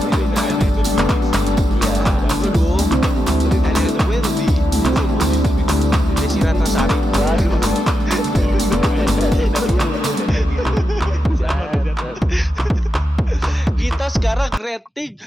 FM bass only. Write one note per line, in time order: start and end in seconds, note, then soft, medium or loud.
0.61 0.93 G1 loud
0.98 1.07 F1 loud
1.33 1.78 G1 loud
1.82 2.50 G1 medium
2.55 2.87 D2 loud
2.91 3.00 C2 loud
3.27 3.71 D2 loud
3.75 3.85 D2 loud
4.48 4.80 D2 loud
4.85 4.94 C2 loud
5.20 5.65 D2 loud
5.69 6.37 D2 loud
6.41 6.74 G1 loud
6.78 6.87 F1 loud
7.14 7.58 G1 loud
7.63 7.72 G1 loud
8.35 8.67 G1 loud
8.72 8.81 F1 loud
9.08 9.52 G1 loud
9.69 9.78 B1 medium
10.29 10.61 D2 loud
10.66 10.74 C2 loud
11.01 11.45 D2 loud
11.50 11.60 D2 loud
12.22 12.54 D2 loud
12.59 12.68 C2 loud
12.95 13.39 D2 loud
13.43 14.11 D2 loud
14.15 14.48 G1 medium
14.53 14.57 F1 loud